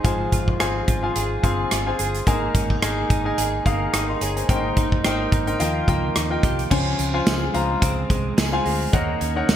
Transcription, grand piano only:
0.04 G#2 F4 G#4 C5 G#5
0.59 F4 G#4 C5 G#5
1.03 F4 G#4 C5 G#5
1.43 F4 G#4 C5 G#5
1.86 F4 G#4 C5 G#5
2.26 G#2 D#4 G#4 A#4 G#5
2.82 D#4 G#4 A#4 G#5
3.25 D#4 G#4 A#4 G#5
3.65 D#4 G#4 A#4 F5
3.93 G5 D#6
4.09 D#5 C6
4.21 C#5 A#5
4.36 C5 G#5
4.48 G#2 C#4 A#4 C5 G5
4.55 D#4
5.04 D#4 A#4 C5 G5
5.32 A#5
5.47 D#4 A#4 C5 G5
5.59 D#3 F4 A#4 D#5 F5 G5
5.87 F4 A#4 D#5 G5
6.16 D#5
6.30 F4 A#4 D#5 G5
6.70 C#3 F4 C5 C#5 G#5
7.13 F4 C5 F5 G#5
7.54 F4 C5 F5 A#5
8.52 F4 C5 F5 G#5
8.93 D#3 D#4 A#4 C#5 F#5
9.36 D#4 A#4 C#5 F#5

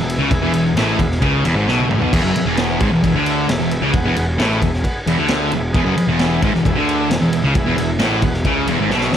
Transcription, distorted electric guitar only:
Already playing: E2
0.19 C#3
0.30 E2
0.42 E2
0.53 E2
0.77 A2
1.00 E2
1.22 C#3
1.45 E2
1.56 G#2
1.67 B2
1.90 A2
2.01 B2
2.13 E2
2.24 F#2
2.36 muted distorted electric guitar stroke
2.46 E2
2.82 G#2
2.92 E2
3.03 E2
3.15 D3
3.48 E2
3.59 E2
3.82 C#3
3.93 E2
4.05 E2
4.17 E2
4.38 A2
4.62 E2
5.07 E2
5.18 D3
5.53 E2
5.75 E2
5.85 F#2
5.97 muted distorted electric guitar stroke
6.09 E2
6.43 G#2
6.54 E2
6.65 E2
6.75 D3
7.10 E2
7.21 E2
7.44 C#3
7.55 E2
7.66 E2
7.77 E2
7.99 A2
8.23 E2
8.45 C#3
8.68 E2
8.80 G#2
8.91 B2

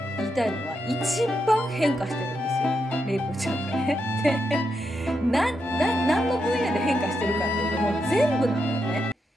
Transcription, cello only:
Already playing: G2
0.72 B2
1.54 B2
2.36 C3
3.17 G2
3.99 A2
4.79 E2
5.61 F2
6.42 F#2
7.23 E2
8.03 A2

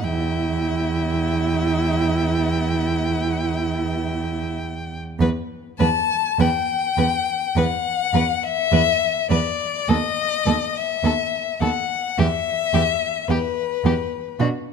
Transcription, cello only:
0.04 E2
5.20 E2
5.80 E2
6.39 E2
6.98 E2
7.56 E2
8.13 E2
8.72 E2
9.30 E2
9.89 D#2
10.46 D#2
11.04 D#2
11.61 D#2
12.19 E2
12.74 E2
13.29 E2
13.85 E2
14.40 B2

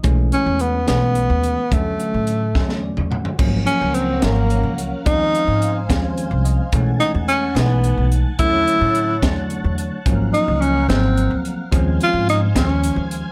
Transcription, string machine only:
3.37 C#4 A#4 F5 F#5
5.06 C5 G#5
6.72 F#5 G#5 A5
8.37 C#5 F#5
10.08 A#4 F5 F#5
11.74 C5 F5 G#5

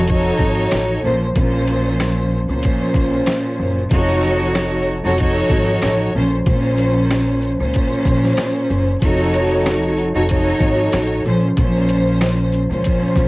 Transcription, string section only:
0.07 F3 D#4 F#4 A4 C#5
1.03 A#2 F3 C#4 C5
1.34 A#2 F3 C#4 C5
2.48 A#2 F3 C#4 C5
3.90 F3 D#4 F#4 A4 C#5
5.03 F3 D#4 F#4 A4 C#5
5.18 F3 D#4 F#4 A4 C#5
6.14 A#2 F3 C#4 C5
6.45 A#2 F3 C#4 C5
7.58 A#2 F3 C#4 C5
9.01 F3 D#4 F#4 A4 C#5
10.14 F3 D#4 F#4 A4 C#5
10.28 F3 D#4 F#4 A4 C#5
11.25 A#2 F3 C#4 C5
11.56 A#2 F3 C#4 C5
12.69 A#2 F3 C#4 C5

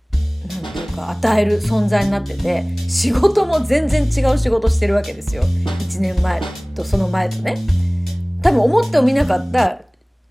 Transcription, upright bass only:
0.13 D2
0.75 muted upright bass stroke
0.89 F2
1.64 A2
2.01 C#2
2.39 F2
3.14 D2
3.90 A1
4.51 muted upright bass stroke
4.66 D2
5.41 F2
6.17 D2
6.93 A2
7.68 F2
8.45 A2
9.20 F2

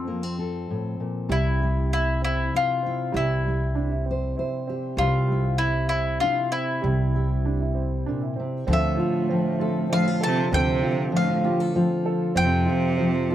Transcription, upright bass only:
Already playing: F2
1.29 C2
3.14 C2
4.97 C2
6.84 C2
8.68 D2
10.53 D2
12.36 F2

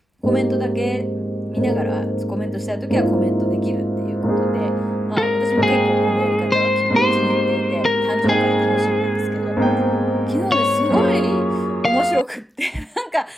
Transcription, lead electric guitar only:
5.18 A#4
5.63 G#4
6.52 C5
6.96 C5
7.85 A#4
8.29 G#4
10.52 C#5
11.85 F5

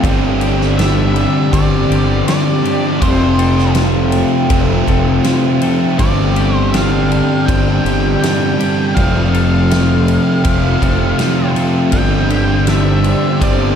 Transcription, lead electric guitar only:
0.78 E5
1.53 D5
2.28 D5
3.02 C5
5.99 D5
6.56 C5
6.72 F5
7.46 G5
8.20 G5
8.94 F5
9.31 F5
11.92 G5
12.68 E5
13.43 D5

